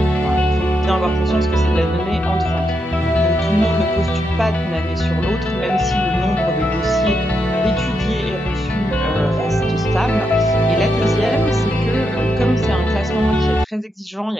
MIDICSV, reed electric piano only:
0, 0, Header, 1, 2, 480
1, 0, Start_track
1, 0, Key_signature, 1, "minor"
1, 0, Tempo, 462250
1, 1828, Time_signature, 4, 2, 24, 8
1, 14169, End_track
2, 0, Start_track
2, 0, Title_t, "Reed electric piano"
2, 0, Program_c, 0, 4
2, 0, Control_c, 0, 64, 127
2, 0, Note_on_c, 0, 57, 95
2, 0, Note_on_c, 0, 62, 84
2, 0, Note_on_c, 0, 66, 88
2, 0, Note_on_c, 0, 69, 77
2, 0, Note_on_c, 0, 71, 87
2, 0, Note_on_c, 0, 72, 102
2, 135, Note_off_c, 0, 57, 0
2, 135, Note_on_c, 0, 57, 78
2, 136, Note_off_c, 0, 62, 0
2, 136, Note_on_c, 0, 62, 74
2, 144, Note_off_c, 0, 66, 0
2, 144, Note_on_c, 0, 66, 70
2, 145, Note_off_c, 0, 69, 0
2, 145, Note_on_c, 0, 69, 88
2, 318, Note_off_c, 0, 57, 0
2, 319, Note_off_c, 0, 62, 0
2, 323, Note_off_c, 0, 66, 0
2, 323, Note_off_c, 0, 69, 0
2, 379, Note_on_c, 0, 57, 82
2, 389, Note_on_c, 0, 62, 67
2, 392, Note_on_c, 0, 66, 68
2, 398, Note_off_c, 0, 72, 0
2, 398, Note_on_c, 0, 72, 85
2, 560, Note_off_c, 0, 57, 0
2, 565, Note_off_c, 0, 62, 0
2, 566, Note_off_c, 0, 66, 0
2, 569, Note_off_c, 0, 72, 0
2, 617, Note_on_c, 0, 57, 86
2, 618, Note_on_c, 0, 62, 88
2, 618, Note_on_c, 0, 66, 79
2, 628, Note_on_c, 0, 72, 94
2, 799, Note_off_c, 0, 57, 0
2, 799, Note_off_c, 0, 62, 0
2, 799, Note_off_c, 0, 66, 0
2, 804, Note_off_c, 0, 72, 0
2, 853, Note_on_c, 0, 57, 88
2, 858, Note_on_c, 0, 62, 80
2, 861, Note_on_c, 0, 66, 87
2, 867, Note_on_c, 0, 69, 98
2, 1037, Note_off_c, 0, 57, 0
2, 1039, Note_off_c, 0, 62, 0
2, 1041, Note_off_c, 0, 66, 0
2, 1044, Note_off_c, 0, 69, 0
2, 1096, Note_on_c, 0, 57, 107
2, 1101, Note_on_c, 0, 62, 96
2, 1105, Note_on_c, 0, 66, 97
2, 1105, Note_on_c, 0, 69, 115
2, 1278, Note_off_c, 0, 57, 0
2, 1280, Note_off_c, 0, 62, 0
2, 1282, Note_off_c, 0, 66, 0
2, 1283, Note_off_c, 0, 69, 0
2, 1334, Note_on_c, 0, 57, 114
2, 1341, Note_on_c, 0, 62, 108
2, 1346, Note_on_c, 0, 66, 104
2, 1349, Note_on_c, 0, 72, 113
2, 1517, Note_off_c, 0, 57, 0
2, 1521, Note_off_c, 0, 62, 0
2, 1523, Note_off_c, 0, 66, 0
2, 1525, Note_off_c, 0, 72, 0
2, 1575, Note_on_c, 0, 57, 82
2, 1579, Note_on_c, 0, 62, 77
2, 1586, Note_on_c, 0, 66, 74
2, 1591, Note_on_c, 0, 69, 86
2, 1757, Note_off_c, 0, 57, 0
2, 1759, Note_off_c, 0, 62, 0
2, 1763, Note_off_c, 0, 66, 0
2, 1766, Note_off_c, 0, 69, 0
2, 1839, Note_off_c, 0, 71, 0
2, 1839, Control_c, 0, 64, 0
2, 2013, Control_c, 0, 64, 127
2, 5440, Control_c, 0, 64, 0
2, 9500, Note_on_c, 0, 60, 93
2, 9508, Note_on_c, 0, 64, 86
2, 9508, Note_on_c, 0, 67, 89
2, 9514, Note_on_c, 0, 69, 114
2, 9679, Note_off_c, 0, 60, 0
2, 9683, Note_off_c, 0, 64, 0
2, 9683, Note_off_c, 0, 67, 0
2, 9686, Note_off_c, 0, 69, 0
2, 9712, Control_c, 0, 64, 127
2, 9744, Note_on_c, 0, 60, 74
2, 9749, Note_on_c, 0, 64, 79
2, 9754, Note_on_c, 0, 67, 71
2, 9758, Note_on_c, 0, 69, 89
2, 9921, Note_off_c, 0, 60, 0
2, 9924, Note_off_c, 0, 64, 0
2, 9926, Note_off_c, 0, 67, 0
2, 9928, Note_off_c, 0, 69, 0
2, 9980, Note_on_c, 0, 60, 85
2, 9981, Note_on_c, 0, 64, 72
2, 9992, Note_on_c, 0, 67, 65
2, 9993, Note_on_c, 0, 69, 90
2, 10159, Note_off_c, 0, 60, 0
2, 10160, Note_off_c, 0, 64, 0
2, 10165, Note_off_c, 0, 67, 0
2, 10166, Note_off_c, 0, 69, 0
2, 10211, Note_on_c, 0, 60, 74
2, 10220, Note_on_c, 0, 64, 76
2, 10224, Note_on_c, 0, 67, 68
2, 10230, Note_on_c, 0, 69, 84
2, 10395, Note_off_c, 0, 60, 0
2, 10399, Note_off_c, 0, 64, 0
2, 10401, Note_off_c, 0, 67, 0
2, 10404, Note_off_c, 0, 69, 0
2, 10463, Note_on_c, 0, 60, 74
2, 10464, Note_on_c, 0, 64, 71
2, 10469, Note_on_c, 0, 67, 67
2, 10472, Note_on_c, 0, 72, 83
2, 10640, Note_off_c, 0, 60, 0
2, 10641, Note_off_c, 0, 64, 0
2, 10644, Note_off_c, 0, 67, 0
2, 10645, Note_off_c, 0, 72, 0
2, 10693, Note_on_c, 0, 60, 93
2, 10699, Note_on_c, 0, 64, 85
2, 10703, Note_on_c, 0, 67, 83
2, 10707, Note_on_c, 0, 71, 114
2, 10876, Note_off_c, 0, 60, 0
2, 10879, Note_off_c, 0, 64, 0
2, 10881, Note_off_c, 0, 67, 0
2, 10883, Note_off_c, 0, 71, 0
2, 10940, Note_on_c, 0, 60, 93
2, 10943, Note_on_c, 0, 64, 86
2, 10946, Note_on_c, 0, 67, 87
2, 10949, Note_on_c, 0, 71, 98
2, 11119, Note_off_c, 0, 60, 0
2, 11121, Note_off_c, 0, 64, 0
2, 11122, Note_off_c, 0, 67, 0
2, 11124, Note_off_c, 0, 71, 0
2, 11186, Note_on_c, 0, 60, 76
2, 11189, Note_on_c, 0, 64, 61
2, 11194, Note_on_c, 0, 67, 74
2, 11200, Note_on_c, 0, 69, 77
2, 11362, Note_off_c, 0, 60, 0
2, 11364, Note_off_c, 0, 64, 0
2, 11366, Note_off_c, 0, 67, 0
2, 11369, Note_off_c, 0, 69, 0
2, 11418, Note_on_c, 0, 60, 94
2, 11428, Note_on_c, 0, 64, 85
2, 11429, Note_on_c, 0, 67, 89
2, 11434, Note_on_c, 0, 69, 115
2, 11598, Note_off_c, 0, 60, 0
2, 11603, Note_off_c, 0, 64, 0
2, 11603, Note_off_c, 0, 67, 0
2, 11606, Note_off_c, 0, 69, 0
2, 11663, Note_on_c, 0, 64, 77
2, 11667, Note_on_c, 0, 60, 84
2, 11673, Note_on_c, 0, 67, 72
2, 11676, Note_on_c, 0, 72, 90
2, 11841, Note_off_c, 0, 64, 0
2, 11843, Note_off_c, 0, 60, 0
2, 11846, Note_off_c, 0, 67, 0
2, 11847, Note_off_c, 0, 72, 0
2, 11906, Note_on_c, 0, 60, 77
2, 11911, Note_on_c, 0, 64, 77
2, 11915, Note_on_c, 0, 67, 75
2, 11916, Note_on_c, 0, 69, 88
2, 12082, Note_off_c, 0, 60, 0
2, 12085, Note_off_c, 0, 64, 0
2, 12087, Note_off_c, 0, 67, 0
2, 12087, Note_off_c, 0, 69, 0
2, 12155, Note_on_c, 0, 60, 78
2, 12162, Note_on_c, 0, 64, 65
2, 12165, Note_on_c, 0, 67, 72
2, 12169, Note_on_c, 0, 71, 82
2, 12327, Note_off_c, 0, 60, 0
2, 12330, Note_off_c, 0, 64, 0
2, 12332, Note_off_c, 0, 67, 0
2, 12334, Note_off_c, 0, 71, 0
2, 12397, Note_on_c, 0, 60, 86
2, 12402, Note_on_c, 0, 64, 76
2, 12403, Note_on_c, 0, 67, 76
2, 12411, Note_on_c, 0, 69, 91
2, 12568, Note_off_c, 0, 60, 0
2, 12571, Note_off_c, 0, 64, 0
2, 12571, Note_off_c, 0, 67, 0
2, 12575, Note_off_c, 0, 69, 0
2, 12628, Note_on_c, 0, 60, 112
2, 12631, Note_on_c, 0, 64, 108
2, 12634, Note_on_c, 0, 67, 103
2, 12640, Note_on_c, 0, 72, 127
2, 12803, Note_off_c, 0, 60, 0
2, 12805, Note_off_c, 0, 64, 0
2, 12806, Note_off_c, 0, 67, 0
2, 12809, Note_off_c, 0, 72, 0
2, 12868, Note_on_c, 0, 60, 113
2, 12874, Note_on_c, 0, 64, 100
2, 12876, Note_on_c, 0, 67, 110
2, 12881, Note_on_c, 0, 71, 117
2, 13043, Note_off_c, 0, 60, 0
2, 13046, Note_off_c, 0, 64, 0
2, 13048, Note_off_c, 0, 67, 0
2, 13050, Note_off_c, 0, 71, 0
2, 13106, Note_on_c, 0, 62, 75
2, 13108, Note_on_c, 0, 57, 80
2, 13112, Note_on_c, 0, 66, 76
2, 13119, Control_c, 0, 64, 0
2, 13119, Note_on_c, 0, 69, 84
2, 13309, Control_c, 0, 64, 127
2, 13491, Note_off_c, 0, 57, 0
2, 13491, Note_off_c, 0, 62, 0
2, 13493, Note_off_c, 0, 66, 0
2, 13497, Note_off_c, 0, 69, 0
2, 13586, Note_on_c, 0, 57, 79
2, 13586, Note_on_c, 0, 62, 72
2, 13590, Note_on_c, 0, 66, 75
2, 13597, Note_on_c, 0, 69, 85
2, 13762, Note_off_c, 0, 62, 0
2, 13763, Note_off_c, 0, 57, 0
2, 13764, Note_off_c, 0, 66, 0
2, 13768, Note_off_c, 0, 69, 0
2, 13819, Note_on_c, 0, 57, 79
2, 13828, Note_on_c, 0, 62, 68
2, 13829, Note_on_c, 0, 66, 75
2, 13836, Note_on_c, 0, 69, 96
2, 13999, Note_off_c, 0, 57, 0
2, 14004, Note_off_c, 0, 62, 0
2, 14004, Note_off_c, 0, 66, 0
2, 14008, Note_off_c, 0, 69, 0
2, 14065, Note_on_c, 0, 57, 76
2, 14069, Note_on_c, 0, 62, 68
2, 14074, Note_on_c, 0, 66, 73
2, 14077, Note_on_c, 0, 69, 81
2, 14169, Note_off_c, 0, 57, 0
2, 14169, Note_off_c, 0, 62, 0
2, 14169, Note_off_c, 0, 66, 0
2, 14169, Note_off_c, 0, 69, 0
2, 14169, End_track
0, 0, End_of_file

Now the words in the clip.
il faut bien avoir conscience que c'est de la donnée entrante. Mmh Donc tout le monde ne postule pas d'une année sur l'autre, même si le nombre de dossiers étudiés et reçus reste stable. Et la deuxième, c'est que comme c'est un classement qui est très exigeant, il y